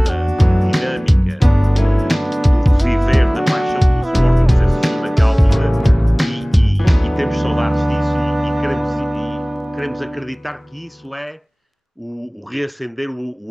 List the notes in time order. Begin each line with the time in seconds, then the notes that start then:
Already playing: E2 A4
0.05 D4, closed hi-hat, shaker
0.09 F#4
0.28 high conga, shaker
0.38 F#2 E3 F#3 A3 B3, kick, closed hi-hat, low conga, shaker
0.61 high conga, shaker
0.73 snare, closed hi-hat, shaker
0.96 high conga, shaker
1.08 F#2, kick, closed hi-hat, low conga, shaker
1.30 shaker
1.40 G1 D3 F#3 A3 B3, kick, closed hi-hat, shaker
1.44 D4
1.64 shaker
1.74 D3 F#3 A3 A#3 C#4, closed hi-hat, shaker
1.79 E4
1.84 B3
1.99 shaker
2.10 B3 D4, snare, closed hi-hat, high conga, shaker
2.32 closed hi-hat, shaker
2.44 kick, closed hi-hat, low conga, shaker
2.66 F#1 B3 D4, kick, shaker
2.78 B3 E4, closed hi-hat, shaker
3.02 high conga, shaker
3.11 D3 F#3 A3 D4, kick, closed hi-hat, low conga, shaker
3.35 D4 F#4, high conga, shaker
3.46 D4 F#4, snare, closed hi-hat, shaker
3.69 high conga, shaker
3.81 E1, kick, closed hi-hat, low conga, shaker
4.02 B3 E4, shaker
4.13 E1 D3 F#3 G3 B3, closed hi-hat, shaker
4.37 shaker
4.44 D3 A3 C#4
4.48 F#3 G3 A3 B3 D4, kick, closed hi-hat, shaker
4.71 shaker
4.83 snare, closed hi-hat, high conga, shaker
5.06 shaker
5.16 A3 C#4, kick, open hi-hat, high conga, low conga, shaker
5.38 G1, kick, shaker
5.49 A1 C#3 E3 G3 A#3, closed hi-hat, shaker
5.74 high conga, shaker
5.83 A1 A#2 C#3 E3 G3, kick, closed hi-hat, low conga, shaker
6.07 high conga, shaker
6.19 snare, closed hi-hat, shaker
6.41 high conga, shaker
6.53 G1, kick, closed hi-hat, low conga, shaker
6.75 shaker
6.79 E3
6.84 D2 F#3 B3, kick, snare, high conga
6.89 A3 D4
6.94 B3